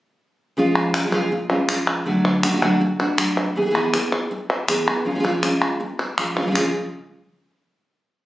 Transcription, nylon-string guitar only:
0.57 0.93 C#3 medium
0.57 0.94 F3 medium
0.57 0.94 G#3 medium
0.57 0.94 C#4 medium
0.57 0.93 F4 loud
0.94 1.03 G#3 soft
0.94 1.03 C#4 medium
0.94 1.04 F4 medium
1.04 1.07 F3 medium
1.04 1.08 G#3 medium
1.04 1.08 C#4 medium
1.04 1.08 F4 medium
1.08 1.12 F3 medium
1.08 1.12 G#3 medium
1.08 1.12 C#4 medium
1.08 1.13 F4 medium
1.13 1.30 C#3 medium
1.13 1.31 F3 medium
1.13 1.31 G#3 medium
1.13 1.31 C#4 loud
1.13 1.31 F4 loud
1.31 muted nylon-string guitar stroke medium
1.50 1.68 G#3 medium
1.50 1.68 C#4 medium
1.50 1.68 F4 medium
1.68 2.05 F3 medium
1.68 2.05 G#3 medium
1.68 2.06 C#4 medium
1.68 2.06 F4 medium
2.05 2.42 D3 medium
2.05 2.43 F#3 medium
2.05 2.43 A3 medium
2.05 2.43 D4 medium
2.05 2.42 F#4 medium
2.43 2.47 A3 soft
2.43 2.48 D4 medium
2.43 2.48 F#4 medium
2.48 2.51 F#3 medium
2.48 2.52 A3 medium
2.48 2.52 D4 medium
2.48 2.53 F#4 medium
2.52 2.56 F#3 medium
2.52 2.56 A3 medium
2.52 2.57 D4 medium
2.52 2.57 F#4 medium
2.57 2.61 F#3 medium
2.57 2.61 A3 medium
2.57 2.61 D4 medium
2.57 2.61 F#4 medium
2.62 2.80 D3 medium
2.62 2.80 F#3 medium
2.62 2.80 A3 medium
2.62 2.80 D4 medium
2.62 2.80 F#4 loud
2.81 muted nylon-string guitar stroke medium
2.99 3.17 A3 soft
2.99 3.18 D4 medium
2.99 3.17 F#4 medium
3.18 3.55 F#3 medium
3.18 3.55 A3 medium
3.18 3.55 D4 medium
3.18 3.56 F#4 medium
3.55 3.60 E3 medium
3.55 3.60 B3 loud
3.55 3.61 E4 medium
3.55 3.61 G#4 loud
3.61 3.65 E3 soft
3.61 3.65 B3 medium
3.61 3.65 E4 medium
3.61 3.65 G#4 medium
3.66 3.69 E3 medium
3.66 3.70 B3 medium
3.66 3.70 E4 medium
3.66 3.70 G#4 medium
3.70 3.74 E3 medium
3.70 3.74 B3 medium
3.70 3.74 E4 medium
3.70 3.75 G#4 medium
3.75 3.93 E3 medium
3.75 3.93 B3 medium
3.75 3.93 E4 medium
3.75 3.93 G#4 medium
3.94 4.30 B3 medium
3.94 4.30 E4 medium
3.94 4.30 G#4 medium
4.31 muted nylon-string guitar stroke medium
4.67 4.86 E3 medium
4.67 4.86 B3 medium
4.67 4.86 E4 medium
4.67 4.86 G#4 medium
4.87 5.05 B3 soft
4.87 5.05 E4 medium
4.87 5.05 G#4 soft
5.05 5.23 C#3 medium
5.05 5.09 F3 medium
5.05 5.10 G#3 medium
5.05 5.10 C#4 medium
5.05 5.11 F4 medium
5.10 5.14 F3 soft
5.10 5.14 G#3 medium
5.10 5.15 C#4 soft
5.10 5.15 F4 soft
5.15 5.18 F3 medium
5.15 5.18 G#3 medium
5.15 5.19 C#4 medium
5.15 5.19 F4 medium
5.19 5.23 F3 medium
5.19 5.23 G#3 medium
5.19 5.24 C#4 medium
5.19 5.24 F4 medium
5.24 5.42 C#3 medium
5.24 5.42 F3 medium
5.24 5.43 G#3 medium
5.24 5.43 C#4 medium
5.24 5.41 F4 medium
5.43 5.79 G#3 soft
5.43 5.79 C#4 medium
5.43 5.80 F4 medium
5.80 muted nylon-string guitar stroke medium
6.18 6.36 F3 medium
6.18 6.36 G#3 medium
6.18 6.36 C#4 medium
6.18 6.35 F4 medium
6.36 6.41 G#3 soft
6.36 6.41 C#4 soft
6.36 6.42 F4 medium
6.42 6.45 F3 medium
6.42 6.46 G#3 medium
6.42 6.46 C#4 medium
6.42 6.46 F4 medium
6.46 6.50 F3 medium
6.46 6.50 G#3 medium
6.46 6.51 C#4 medium
6.46 6.51 F4 medium
6.51 6.55 F3 medium
6.51 6.55 G#3 medium
6.51 6.55 C#4 medium
6.51 6.55 F4 medium
6.56 6.71 C#3 medium
6.56 6.71 F3 medium
6.56 6.71 G#3 medium
6.56 6.71 C#4 medium
6.56 6.71 F4 medium

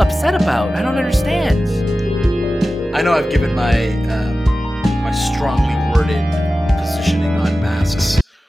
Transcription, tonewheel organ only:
0.00 1.46 D#3 medium
0.00 1.46 F3 medium
0.00 1.46 D4 medium
0.00 1.49 G4 medium
1.51 3.70 F3 medium
1.51 3.70 C4 medium
1.51 3.70 D#4 medium
1.51 3.69 G#4 medium
3.72 4.84 G3 medium
3.72 4.83 A#3 medium
3.72 4.84 D#4 medium
3.72 4.84 A#4 medium
4.84 5.96 F3 medium
4.84 5.96 A#3 medium
4.84 5.94 D4 medium
4.84 5.96 G#4 medium
5.95 7.07 D#3 medium
5.95 7.07 G3 medium
5.95 7.06 D4 medium
5.95 7.07 F4 medium
7.06 8.18 D3 medium
7.06 8.18 G#3 medium
7.06 8.18 B3 medium
7.06 7.14 D4 medium
7.13 8.18 E4 medium
8.17 8.21 E3 soft
8.17 8.21 G3 soft

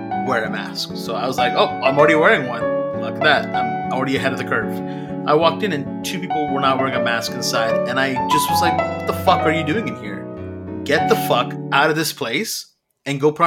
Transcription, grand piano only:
0.11 0.29 F#5 medium
0.26 0.34 G5 medium
1.38 1.86 F#5 loud
1.85 2.01 E5 medium
1.99 2.57 D5 loud
2.61 3.25 C#5 medium
3.21 3.51 E5 medium
3.54 5.36 F#5 medium
6.30 6.80 F#5 medium
6.79 6.94 E5 medium
6.93 7.58 D5 medium
7.55 7.72 C#5 medium
7.69 8.14 D5 medium
8.16 8.32 A5 medium
8.31 8.47 B5 loud
8.48 8.64 G#5 loud
8.65 8.71 F#5 loud
8.79 9.23 E5 loud
9.27 9.43 F#5 medium
9.39 10.30 D#5 medium
10.98 11.26 F#5 medium

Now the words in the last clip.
"wear a mask." So I was like, "Oh, I'm already wearing one. Look at that! I'm already ahead of the curve." I walked in and two people were not wearing a mask inside, and I just was like, "What the fuck are you doing in here? Get the fuck out of this place and go put